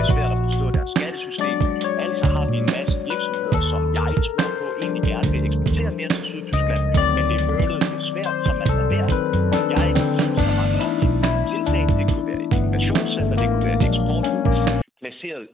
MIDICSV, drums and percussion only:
0, 0, Header, 1, 2, 480
1, 0, Start_track
1, 0, Tempo, 857143
1, 52, Time_signature, 4, 2, 24, 8
1, 8298, End_track
2, 0, Start_track
2, 0, Title_t, "Drums"
2, 50, Note_on_c, 9, 36, 110
2, 53, Note_on_c, 9, 42, 63
2, 106, Note_off_c, 9, 36, 0
2, 109, Note_off_c, 9, 42, 0
2, 293, Note_on_c, 9, 42, 60
2, 349, Note_off_c, 9, 42, 0
2, 415, Note_on_c, 9, 36, 90
2, 471, Note_off_c, 9, 36, 0
2, 537, Note_on_c, 9, 38, 102
2, 538, Note_on_c, 9, 42, 77
2, 543, Note_on_c, 9, 26, 85
2, 593, Note_off_c, 9, 38, 0
2, 594, Note_off_c, 9, 42, 0
2, 599, Note_off_c, 9, 26, 0
2, 775, Note_on_c, 9, 42, 61
2, 831, Note_off_c, 9, 42, 0
2, 899, Note_on_c, 9, 36, 93
2, 907, Note_on_c, 9, 42, 33
2, 955, Note_off_c, 9, 36, 0
2, 963, Note_off_c, 9, 42, 0
2, 1013, Note_on_c, 9, 42, 79
2, 1069, Note_off_c, 9, 42, 0
2, 1251, Note_on_c, 9, 36, 78
2, 1260, Note_on_c, 9, 42, 59
2, 1307, Note_off_c, 9, 36, 0
2, 1316, Note_off_c, 9, 42, 0
2, 1499, Note_on_c, 9, 42, 78
2, 1500, Note_on_c, 9, 38, 110
2, 1507, Note_on_c, 9, 26, 86
2, 1555, Note_off_c, 9, 42, 0
2, 1556, Note_off_c, 9, 38, 0
2, 1563, Note_off_c, 9, 26, 0
2, 1613, Note_on_c, 9, 36, 101
2, 1669, Note_off_c, 9, 36, 0
2, 1742, Note_on_c, 9, 42, 56
2, 1798, Note_off_c, 9, 42, 0
2, 1868, Note_on_c, 9, 42, 34
2, 1924, Note_off_c, 9, 42, 0
2, 1971, Note_on_c, 9, 36, 118
2, 1976, Note_on_c, 9, 42, 70
2, 2027, Note_off_c, 9, 36, 0
2, 2032, Note_off_c, 9, 42, 0
2, 2216, Note_on_c, 9, 42, 66
2, 2272, Note_off_c, 9, 42, 0
2, 2334, Note_on_c, 9, 36, 96
2, 2390, Note_off_c, 9, 36, 0
2, 2458, Note_on_c, 9, 38, 113
2, 2458, Note_on_c, 9, 42, 77
2, 2464, Note_on_c, 9, 26, 80
2, 2514, Note_off_c, 9, 38, 0
2, 2514, Note_off_c, 9, 42, 0
2, 2520, Note_off_c, 9, 26, 0
2, 2698, Note_on_c, 9, 42, 66
2, 2754, Note_off_c, 9, 42, 0
2, 2819, Note_on_c, 9, 36, 86
2, 2828, Note_on_c, 9, 42, 36
2, 2875, Note_off_c, 9, 36, 0
2, 2884, Note_off_c, 9, 42, 0
2, 2929, Note_on_c, 9, 36, 91
2, 2932, Note_on_c, 9, 42, 92
2, 2985, Note_off_c, 9, 36, 0
2, 2988, Note_off_c, 9, 42, 0
2, 3169, Note_on_c, 9, 36, 85
2, 3176, Note_on_c, 9, 42, 64
2, 3225, Note_off_c, 9, 36, 0
2, 3232, Note_off_c, 9, 42, 0
2, 3415, Note_on_c, 9, 42, 86
2, 3417, Note_on_c, 9, 38, 106
2, 3424, Note_on_c, 9, 26, 82
2, 3471, Note_off_c, 9, 42, 0
2, 3473, Note_off_c, 9, 38, 0
2, 3480, Note_off_c, 9, 26, 0
2, 3656, Note_on_c, 9, 42, 59
2, 3712, Note_off_c, 9, 42, 0
2, 3786, Note_on_c, 9, 42, 37
2, 3842, Note_off_c, 9, 42, 0
2, 3889, Note_on_c, 9, 36, 109
2, 3891, Note_on_c, 9, 42, 74
2, 3945, Note_off_c, 9, 36, 0
2, 3947, Note_off_c, 9, 42, 0
2, 4135, Note_on_c, 9, 42, 67
2, 4191, Note_off_c, 9, 42, 0
2, 4253, Note_on_c, 9, 36, 92
2, 4267, Note_on_c, 9, 42, 33
2, 4309, Note_off_c, 9, 36, 0
2, 4323, Note_off_c, 9, 42, 0
2, 4375, Note_on_c, 9, 38, 111
2, 4376, Note_on_c, 9, 42, 79
2, 4381, Note_on_c, 9, 26, 85
2, 4431, Note_off_c, 9, 38, 0
2, 4432, Note_off_c, 9, 42, 0
2, 4437, Note_off_c, 9, 26, 0
2, 4612, Note_on_c, 9, 42, 63
2, 4668, Note_off_c, 9, 42, 0
2, 4736, Note_on_c, 9, 36, 86
2, 4742, Note_on_c, 9, 42, 34
2, 4792, Note_off_c, 9, 36, 0
2, 4798, Note_off_c, 9, 42, 0
2, 4847, Note_on_c, 9, 36, 93
2, 4851, Note_on_c, 9, 42, 91
2, 4903, Note_off_c, 9, 36, 0
2, 4907, Note_off_c, 9, 42, 0
2, 5088, Note_on_c, 9, 36, 84
2, 5095, Note_on_c, 9, 42, 68
2, 5144, Note_off_c, 9, 36, 0
2, 5151, Note_off_c, 9, 42, 0
2, 5226, Note_on_c, 9, 42, 35
2, 5282, Note_off_c, 9, 42, 0
2, 5335, Note_on_c, 9, 42, 90
2, 5338, Note_on_c, 9, 38, 59
2, 5391, Note_off_c, 9, 42, 0
2, 5394, Note_off_c, 9, 38, 0
2, 5468, Note_on_c, 9, 38, 61
2, 5524, Note_off_c, 9, 38, 0
2, 5575, Note_on_c, 9, 46, 43
2, 5578, Note_on_c, 9, 38, 88
2, 5631, Note_off_c, 9, 46, 0
2, 5634, Note_off_c, 9, 38, 0
2, 5703, Note_on_c, 9, 42, 31
2, 5706, Note_on_c, 9, 38, 84
2, 5759, Note_off_c, 9, 42, 0
2, 5762, Note_off_c, 9, 38, 0
2, 5809, Note_on_c, 9, 36, 104
2, 5811, Note_on_c, 9, 49, 80
2, 5816, Note_on_c, 9, 42, 68
2, 5865, Note_off_c, 9, 36, 0
2, 5867, Note_off_c, 9, 49, 0
2, 5872, Note_off_c, 9, 42, 0
2, 6052, Note_on_c, 9, 42, 66
2, 6108, Note_off_c, 9, 42, 0
2, 6173, Note_on_c, 9, 36, 98
2, 6229, Note_off_c, 9, 36, 0
2, 6291, Note_on_c, 9, 38, 94
2, 6292, Note_on_c, 9, 42, 84
2, 6298, Note_on_c, 9, 26, 78
2, 6347, Note_off_c, 9, 38, 0
2, 6348, Note_off_c, 9, 42, 0
2, 6354, Note_off_c, 9, 26, 0
2, 6533, Note_on_c, 9, 42, 64
2, 6589, Note_off_c, 9, 42, 0
2, 6656, Note_on_c, 9, 36, 78
2, 6664, Note_on_c, 9, 42, 31
2, 6712, Note_off_c, 9, 36, 0
2, 6720, Note_off_c, 9, 42, 0
2, 6767, Note_on_c, 9, 36, 89
2, 6769, Note_on_c, 9, 42, 79
2, 6823, Note_off_c, 9, 36, 0
2, 6825, Note_off_c, 9, 42, 0
2, 7008, Note_on_c, 9, 36, 78
2, 7016, Note_on_c, 9, 42, 65
2, 7064, Note_off_c, 9, 36, 0
2, 7072, Note_off_c, 9, 42, 0
2, 7252, Note_on_c, 9, 42, 79
2, 7254, Note_on_c, 9, 38, 111
2, 7261, Note_on_c, 9, 26, 76
2, 7308, Note_off_c, 9, 42, 0
2, 7310, Note_off_c, 9, 38, 0
2, 7317, Note_off_c, 9, 26, 0
2, 7493, Note_on_c, 9, 42, 58
2, 7549, Note_off_c, 9, 42, 0
2, 7623, Note_on_c, 9, 42, 30
2, 7679, Note_off_c, 9, 42, 0
2, 7730, Note_on_c, 9, 36, 103
2, 7737, Note_on_c, 9, 42, 67
2, 7786, Note_off_c, 9, 36, 0
2, 7793, Note_off_c, 9, 42, 0
2, 7976, Note_on_c, 9, 42, 67
2, 8032, Note_off_c, 9, 42, 0
2, 8094, Note_on_c, 9, 36, 86
2, 8150, Note_off_c, 9, 36, 0
2, 8215, Note_on_c, 9, 38, 101
2, 8216, Note_on_c, 9, 42, 79
2, 8221, Note_on_c, 9, 26, 82
2, 8271, Note_off_c, 9, 38, 0
2, 8272, Note_off_c, 9, 42, 0
2, 8277, Note_off_c, 9, 26, 0
2, 8298, End_track
0, 0, End_of_file